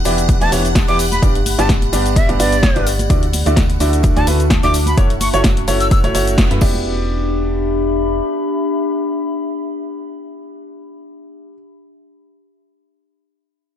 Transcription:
Already playing: ambient pad D4 G4 E5 A5 B5, string machine F#5
0.05 fm bass E1, upright piano E3 B3 E4 G4 D5, open hi-hat, tambourine, shaker
0.17 closed hi-hat, tambourine, shaker
0.28 kick, closed hi-hat, tambourine, shaker
0.41 fm bass E1, upright piano E3 B3 E4 G4 D5, flute A5, closed hi-hat, tambourine, high conga
0.52 fm bass E1, upright piano E3 B3 E4 G4 C#5, open hi-hat, tambourine, shaker
0.65 closed hi-hat, tambourine, shaker
0.75 kick, snare, closed hi-hat, tambourine, high conga, shaker
0.88 fm bass E1, upright piano E3 B3 E4 G4 D5, flute D6, closed hi-hat, tambourine
0.99 open hi-hat, tambourine, shaker
1.12 flute B5, closed hi-hat, tambourine, high conga, shaker
1.22 fm bass G1, upright piano G2 B3 D4 G4 D5, ambient pad B3, kick, closed hi-hat, tambourine, shaker
1.35 closed hi-hat, tambourine
1.46 open hi-hat, tambourine, high conga, shaker
1.58 fm bass G1, upright piano G2 B3 D4 G4 D5, flute A5, closed hi-hat, tambourine, shaker
1.65 ambient pad D5, snare
1.69 kick, closed hi-hat, tambourine, shaker
1.82 closed hi-hat, tambourine, high conga
1.93 fm bass G1, upright piano G2 B3 D4 G4 D5, open hi-hat, tambourine, shaker
2.06 closed hi-hat, tambourine, shaker
2.16 flute E5, kick, closed hi-hat, tambourine, shaker
2.29 fm bass G1, upright piano G2 B3 D4 G4 D5, closed hi-hat, tambourine, high conga
2.40 fm bass G1, upright piano G2 B3 D4 G4 B4, flute D5, open hi-hat, tambourine, shaker
2.52 closed hi-hat, tambourine, shaker
2.63 kick, snare, closed hi-hat, tambourine, high conga, shaker
2.76 fm bass G1, upright piano G2 B3 D4 G4 D5, closed hi-hat, tambourine
2.87 open hi-hat, tambourine, shaker
2.99 closed hi-hat, tambourine, high conga, shaker
3.10 fm bass D2, upright piano D3 A3 E4 F#4 D5, ambient pad D4, kick, closed hi-hat, tambourine, shaker
3.23 closed hi-hat, tambourine
3.28 ambient pad E5
3.33 open hi-hat, tambourine, high conga, shaker
3.43 fm bass D2, upright piano D3 A3 E4 F#4 D5, ambient pad F#4, closed hi-hat, tambourine, shaker
3.56 kick, snare, closed hi-hat, tambourine, shaker
3.70 closed hi-hat, tambourine, high conga
3.80 fm bass D2, upright piano D3 A3 E4 F#4 D5, open hi-hat, tambourine, shaker
3.90 ambient pad A5, closed hi-hat, tambourine, shaker
4.03 kick, closed hi-hat, tambourine, shaker
4.16 fm bass D2, upright piano D3 A3 E4 F#4 D5, flute A5, closed hi-hat, tambourine, high conga
4.27 fm bass D2, upright piano D3 A3 E4 F#4 B4, open hi-hat, tambourine, shaker
4.40 closed hi-hat, tambourine, shaker
4.50 kick, snare, closed hi-hat, tambourine, high conga, shaker
4.63 fm bass D2, upright piano D3 A3 E4 F#4 D5, flute D6, closed hi-hat, tambourine
4.74 open hi-hat, tambourine, shaker
4.86 flute B5, closed hi-hat, tambourine, high conga, shaker
4.97 fm bass F#1, upright piano A3 E4 F#4 C#5, ambient pad C#4, kick, closed hi-hat, tambourine, shaker
5.10 closed hi-hat, tambourine
5.21 flute C#6, open hi-hat, tambourine, high conga, shaker
5.34 fm bass F#1, upright piano A3 E4 F#4 C#5, flute C#6, closed hi-hat, tambourine, shaker
5.44 kick, snare, closed hi-hat, tambourine, shaker
5.57 closed hi-hat, tambourine, high conga
5.68 fm bass F#1, upright piano A3 E4 F#4 C#5, open hi-hat, tambourine, shaker
5.80 flute E6, closed hi-hat, tambourine, shaker
5.91 flute E6, kick, closed hi-hat, tambourine, shaker
6.04 fm bass F#1, upright piano A3 E4 F#4 C#5, closed hi-hat, tambourine, high conga
6.15 fm bass F#1, upright piano A3 E4 F#4 C#5, open hi-hat, tambourine, shaker
6.27 closed hi-hat, tambourine, shaker
6.38 kick, snare, closed hi-hat, tambourine, high conga, shaker
6.51 fm bass F#2, upright piano A3 E4 F#4 B4, closed hi-hat, tambourine
6.61 fm bass E1, upright piano B3 E4 G4 D5, ambient pad D4, kick, crash, tambourine
6.69 ambient pad G4
6.74 tambourine, high conga
7.00 ambient pad E5
7.06 ambient pad B5

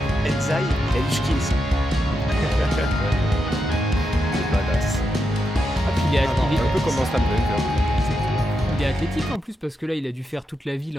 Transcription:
Already playing: overdriven electric guitar C#3 G#3 C#4 F4 G#4, lead electric guitar C#5 G#5
0.09 fingered electric bass G#1, kick, ride
0.29 distorted electric guitar C#3 G#3 C#4, lead electric guitar G#4 F5, snare, ride
0.50 fingered electric bass C#3, overdriven electric guitar C#3 G#3 C#4, ride
0.68 fingered electric bass G#1, overdriven electric guitar C#3 G#3 C#4 F4, lead electric guitar F4 C#5, kick, ride
0.73 overdriven electric guitar C#4 G#4
0.88 fingered electric bass G#1, lead electric guitar F4 C5, kick, ride
1.11 snare, ride
1.28 fingered electric bass F2, overdriven electric guitar C#3 G#3 C#4 F4 G#4, lead electric guitar F4 C#5, kick, ride
1.50 fingered electric bass C#2, kick, ride
1.71 fingered electric bass C#2, kick, ride
1.91 fingered electric bass A#1, distorted electric guitar C#3 G#3 C#4, snare, ride
2.10 fingered electric bass G#1, overdriven electric guitar G#3 C#4, high tom
2.15 overdriven electric guitar C#3
2.22 floor tom
2.29 fingered electric bass G#1, overdriven electric guitar G#2 D#3 G#3, lead electric guitar G#4 D#5, kick, crash
2.33 overdriven electric guitar G#3 C4 D#4 G#4
2.44 tambourine
2.51 fingered electric bass C2, kick, ride, tambourine
2.63 tambourine
2.67 lead electric guitar G#4 F5, ride
2.72 snare, tambourine
2.82 tambourine
2.91 fingered electric bass G#1, overdriven electric guitar G#2 D#3 G#3 C4 D#4 G#4, kick, ride
3.07 lead electric guitar G#4 D#5
3.12 fingered electric bass G#1, kick, ride
3.32 fingered electric bass D#2, kick, ride, tambourine
3.43 tambourine
3.48 lead electric guitar C5 F#5, ride
3.52 distorted electric guitar G#2 D#3 G#3, snare, tambourine
3.70 fingered electric bass G#2, overdriven electric guitar G#3, lead electric guitar C5 G#5, ride, tambourine
3.75 overdriven electric guitar G#2 D#3
3.92 fingered electric bass D#2, overdriven electric guitar G#2 D#3 G#3 C4 D#4 G#4, kick, ride
4.03 tambourine
4.12 fingered electric bass D#2, kick, ride, tambourine
4.23 tambourine
4.32 electric slide guitar F#5, snare, ride, tambourine
4.43 tambourine
4.53 fingered electric bass C2, overdriven electric guitar G#2 D#3 G#3 C4 D#4 G#4, kick, ride, tambourine
4.74 fingered electric bass G#1, electric slide guitar D#5, kick, ride
4.94 fingered electric bass G#1, electric slide guitar B4, kick, ride, tambourine
5.05 tambourine
5.13 distorted electric guitar G#2 D#3 G#3, electric slide guitar G#4, snare, ride, tambourine
5.27 tambourine
5.35 overdriven electric guitar G#2 D#3 G#3, ride, tambourine
5.55 fingered electric bass C#2, overdriven electric guitar C#3 G#3 C#4 F4 G#4, lead electric guitar C#4 G#4, kick, crash
5.68 tambourine
5.76 fingered electric bass F2, lead electric guitar C#4 A#4, kick, ride, tambourine
5.96 snare, ride, tambourine
6.07 tambourine
6.16 fingered electric bass C#2, overdriven electric guitar C#3 G#3 C#4 F4 G#4, kick, ride
6.37 fingered electric bass C#2, kick, ride
6.41 lead electric guitar C#4 A#4
6.57 fingered electric bass G#1, kick, ride, tambourine
6.68 tambourine
6.77 distorted electric guitar C#3 G#3 C#4, snare, ride, tambourine
6.97 fingered electric bass D#2, overdriven electric guitar C#3 G#3 C#4, ride, tambourine
7.01 lead electric guitar C4 G#4
7.17 fingered electric bass G#1, overdriven electric guitar G#2 D#3 G#3 C4 D#4 G#4, kick, ride, tambourine
7.31 tambourine
7.37 fingered electric bass D#2, kick, ride, tambourine
7.50 tambourine
7.57 electric slide guitar F#4, snare, ride, tambourine
7.70 electric slide guitar D#4, tambourine
7.78 fingered electric bass C2, overdriven electric guitar G#2 D#3 G#3 C4 D#4 G#4, kick, ride, tambourine
7.85 electric slide guitar G#4
7.90 tambourine
7.98 fingered electric bass G#1, electric slide guitar D#5, kick, snare, tambourine
8.09 electric slide guitar G#4, snare
8.19 fingered electric bass G#1, tambourine
8.24 electric slide guitar F#4, high tom
8.29 tambourine
8.38 fingered electric bass G#1, distorted electric guitar G#2 D#3 G#3, electric slide guitar D#4, mid tom, tambourine
8.58 fingered electric bass F#1, overdriven electric guitar G#2 D#3 G#3, floor tom, tambourine
8.69 floor tom, tambourine
8.78 fingered electric bass F#1, distorted electric guitar F#2 C#3, overdriven electric guitar F#3 A#3 C#4 F#4, kick, crash
8.99 distorted electric guitar F#2 C#3, ride
9.19 distorted electric guitar F#2 C#3, lead electric guitar D#5, snare, ride

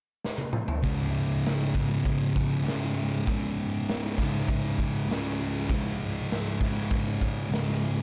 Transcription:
0.25 snare
0.38 high tom
0.53 mid tom
0.68 floor tom
0.83 distorted electric guitar C#2 G#2 C#3, kick, open hi-hat
1.15 open hi-hat
1.45 snare, open hi-hat
1.75 distorted electric guitar C#2 G#2 C#3, kick, open hi-hat
2.05 kick, open hi-hat
2.35 kick, open hi-hat
2.66 distorted electric guitar C#2 G#2 C#3, snare, open hi-hat
2.97 open hi-hat
3.27 distorted electric guitar C#2 G#2 C#3, kick, open hi-hat
3.58 open hi-hat
3.88 snare, open hi-hat
4.05 snare
4.18 distorted electric guitar G#2 C#3, kick, open hi-hat
4.22 distorted electric guitar C#2
4.48 kick, open hi-hat
4.79 kick, open hi-hat
5.09 distorted electric guitar C#2 G#2 C#3, snare, open hi-hat
5.39 open hi-hat
5.69 distorted electric guitar C#2 G#2 C#3, kick, open hi-hat
6.00 open hi-hat
6.30 snare, open hi-hat
6.61 distorted electric guitar C#2 G#2 C#3, kick, open hi-hat
6.91 kick, open hi-hat
7.21 kick, open hi-hat
7.50 distorted electric guitar C#2 G#2 C#3, snare, open hi-hat
7.83 open hi-hat

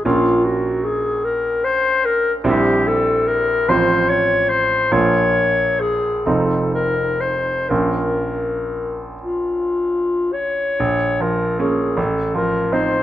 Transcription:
0.05 grand piano A#1 A#3 C#4 F4, clarinet F4
0.45 clarinet F#4
0.84 clarinet G#4
1.25 clarinet A#4
1.64 clarinet C5
2.05 clarinet A#4
2.44 grand piano A#1 G3 C4 E4, clarinet G4
2.87 clarinet A4
3.28 clarinet A#4
3.68 grand piano A1 F3 C4 F4, clarinet C5
4.09 clarinet C#5
4.50 clarinet C5
4.92 grand piano A#1 F3 A#3 F4, clarinet C#5
5.80 clarinet G#4
6.26 grand piano F1 F3 C4 D#4, clarinet A4
6.74 clarinet A#4
7.20 clarinet C5
7.69 grand piano A#1 F3 A#3 C#4, clarinet A#4
9.23 clarinet F4
10.33 clarinet C#5
10.80 grand piano A#1
11.20 grand piano F3, clarinet A#4
11.59 grand piano A#3 C#4, clarinet G#4
11.97 grand piano A1, clarinet A4
12.34 grand piano F3, clarinet A#4
12.72 grand piano C4 D#4, clarinet C5

